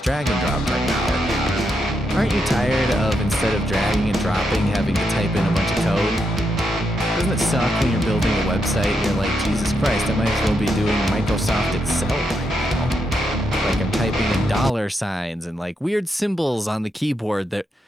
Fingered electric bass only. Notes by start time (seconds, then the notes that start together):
0.27 B1
0.48 C#1
0.68 B1
0.88 C#1
1.08 E1
1.29 C#1
1.49 G1
1.70 C#1
2.10 C#1
2.31 C#1
2.51 C#1
2.72 C#1
2.92 C#1
3.12 C#1
3.33 C#1
3.53 C#1
3.73 C#1
3.94 F#1
4.14 C#1
4.34 C#1
4.55 G#1
4.75 C#1
4.96 A1
5.36 A1
5.57 A1
5.77 A1
5.97 A1
6.18 A1
6.39 A1
6.59 A1
6.79 A1
7.00 A1
7.21 C#2
7.42 A1
7.62 A1
7.82 E2
8.03 B1
8.23 C#1
8.64 C#1
8.84 C#1
9.05 C#1
9.26 C#1
9.45 C#1
9.66 C#1
9.86 C#1
10.06 C#1
10.27 C#1
10.47 F#1
10.67 C#1
10.88 C#1
11.08 G#1
11.28 F#1
11.49 E1
11.89 E1
12.10 E1
12.30 E1
12.51 E1
12.72 E1
12.92 E1
13.12 C#1
13.33 C#1
13.53 C#1
13.73 F#1
13.93 C#1
14.14 C#1
14.34 G#1
14.55 G#1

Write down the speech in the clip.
drag and drop technology. Aren't you tired of instead of dragging and dropping having to type in a bunch of code? Doesn't it suck when you're building a website and you're like, Jesus Christ, I might as well be doing Microsoft Excel right now? Like I'm typing in dollar signs and like weird symbols on the keyboard that